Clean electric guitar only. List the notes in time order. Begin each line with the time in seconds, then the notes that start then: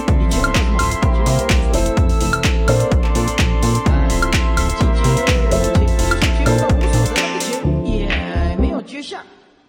0.08 F3 E4 A4
0.31 F3 C4 E4 A4
0.55 F3 C4 E4 A4
0.78 F3 C4 E4 A4
0.91 C4 E4 A4
1.02 G3 A#3 E4 G4
1.14 A#3 E4 G4
1.25 G3 A#3 E4 G4
1.50 G3 A#3 E4 G4
1.73 E3 C4 E4 A4
1.85 C4 E4 A4
1.97 E3 C4 E4 A4
2.20 E3 C4 E4 A4
2.44 E3 C4 E4 A4
2.68 F3 C4 D4 A4
2.80 C4 D4 A4
3.04 C4 D4 A4
3.15 F3 C4 D4 A4
3.27 C4 D4 A4
3.39 F3 C4 D4 A4
3.62 F3 C4 D4 A4
3.74 C4 D4 A4
3.86 F3 C4 E4 A4
4.09 F3 C4 E4 A4
4.33 F3 C4 E4 A4
4.56 F3 C4 E4 A4
4.69 C4 E4 A4
4.80 G3 C4 E4 A#4
4.93 C4 E4 A#4
5.04 G3 C4 E4 A#4
5.16 C4 E4 A#4
5.28 G3 C4 E4 A#4
5.51 C4 E4 A4
5.64 E4 A4
5.75 C4 E4 A4
5.98 C4 E4 A4
6.22 C4 E4 A4
6.45 F3 C4 D4 A4
6.58 C4 D4 A4
6.81 C4 D4 A4
6.93 F3 C4 D4 A4
7.05 C4 D4 A4
7.16 F3 C4 D4 A4
7.40 F3 C4 D4 A4
7.52 C4 D4 A4
7.63 F3 C4 E4 A4
8.58 G3 A#3 E4 G4